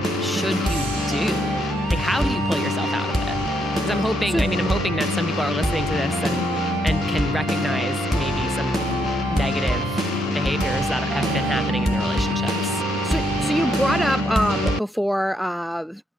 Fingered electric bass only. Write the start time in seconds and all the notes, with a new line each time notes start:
Already playing: G2
0.67 G1
0.97 D2
1.91 G2
3.15 G1
3.46 D2
4.39 G2
5.64 G1
5.93 F2
6.87 G2
8.13 G1
8.41 C2
9.37 G2
10.62 G1
10.92 D2
11.87 G2
13.12 G1
13.42 D2
14.36 G2